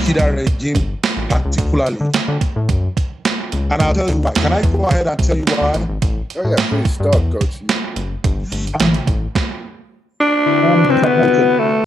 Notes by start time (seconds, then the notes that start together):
Already playing: C2
0.06 closed hi-hat
0.19 C2, kick, closed hi-hat
0.47 kick, closed hi-hat
0.75 G1, kick, closed hi-hat
1.03 snare, closed hi-hat
1.17 A1
1.30 C2, kick, closed hi-hat
1.45 C#2
1.58 D2, kick, closed hi-hat
1.86 closed hi-hat
2.01 D3
2.14 D3, snare, closed hi-hat
2.28 D3
2.41 kick, closed hi-hat
2.56 A2
2.69 F#2, kick, closed hi-hat
2.97 kick, closed hi-hat
3.25 snare, closed hi-hat
3.52 C#2, closed hi-hat
3.80 D2, kick, closed hi-hat
4.08 D2, closed hi-hat
4.35 E2, snare, closed hi-hat
4.63 E2, kick, closed hi-hat
4.91 kick, closed hi-hat
5.19 C2, kick, closed hi-hat
5.47 snare, closed hi-hat
5.61 D2
5.74 A1, closed hi-hat
5.89 G#1
6.02 A1, kick, closed hi-hat
6.30 closed hi-hat
6.44 A2
6.57 A2, snare, closed hi-hat
6.72 A2
6.85 kick, closed hi-hat
7.00 G2
7.13 E2, kick, closed hi-hat
7.41 kick, closed hi-hat
7.69 snare, closed hi-hat
7.96 F#1, closed hi-hat
8.24 G1, kick, closed hi-hat
8.52 G1, closed hi-hat
8.67 closed hi-hat
8.80 A1, snare, closed hi-hat
8.94 closed hi-hat
9.07 A1, kick, closed hi-hat
9.35 kick, snare
10.20 D4
10.46 D3 C4 E4 F#4 B4
10.88 C3 D3 C4 E4 F#4 B4
11.04 B3
11.59 A3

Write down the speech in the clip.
Kida regime, particularly. And I'll tell you why. Can I go ahead and tell you why? Oh yeah, please start, coach. You I'm, I'm disappointed.